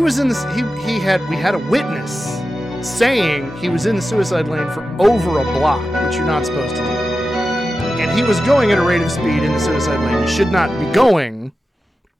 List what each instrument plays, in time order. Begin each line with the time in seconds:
Already playing: double bass section D2, cello section D3, harp D3 F#3 D4 F#4 B4, french horn section F#3 D4, viola section D4, trumpet section B4, violin section D5
0.32 bassoon F#3, violin section D4 F#4 B5, viola section B4, oboe D5, flute section F#6
0.82 double bass section D2, cello section D3, violin section D4 F#4
1.31 violin section D4 F#4
1.76 bassoon F#3, violin section D4 F#4 G5, viola section G4, oboe D5, flute section F#6
2.08 harp B2
2.12 harp F#3
2.17 harp D4
2.21 viola section F#4, harp B4
2.25 double bass section B1, timpani B2, cello section B2, violin section D4 F#4 F#5
2.71 violin section D4 F#4
3.17 bassoon F#3, violin section D4 F#4 E5, viola section E4, oboe D5, flute section F#6
3.63 double bass section B1, cello section B2, viola section D4, violin section D4 F#4 D5
4.12 violin section D4 F#4
4.56 bassoon F#3, violin section D4 F#4, oboe D5, flute section F#6
4.86 harp D#3
4.90 harp F#3
4.94 harp F#4
4.99 double bass section D#2, cello section D#2, french horn section F#3 F#4, violin section B3 F#4 B5, harp B4, trumpet section B4, viola section B4
5.46 violin section B3 F#4
5.91 bassoon F#3, violin section B3 F#4 B5, viola section B4, oboe B4, flute section F#6
6.38 cello section D#2, double bass section D#2, violin section B3 F#4 D#6, viola section D#5
6.85 violin section B3 F#4
7.32 bassoon F#3, violin section B3 F#4 F#6, oboe B4, viola section F#5, flute section F#6
7.62 harp E3
7.67 harp G3
7.71 harp E4
7.76 timpani E2, cello section E2, violin section B3 G4, harp B4, viola section E5
7.80 double bass section E1, french horn section G3 E4, violin section E6
8.27 violin section B3 G4
8.70 bassoon E3, violin section B3 G4 D6, oboe B4, viola section D5, flute section G6
9.00 harp D#3
9.04 harp F#3
9.09 harp F#4
9.13 double bass section D#2, cello section D#2, violin section A3 F#4, french horn section D#4, harp A4, viola section C5
9.17 french horn section F#3, trumpet section A4, violin section C6
9.62 violin section A3 F#4
10.10 bassoon F#3, violin section A3 F#4 A5, viola section A4, oboe D#5, flute section A6
10.42 harp E3
10.46 harp G3
10.51 harp E4
10.55 double bass section E1, violin section B3 E4 G5, viola section G4, harp B4
10.59 cello section E2, french horn section E3 E4, trumpet section B4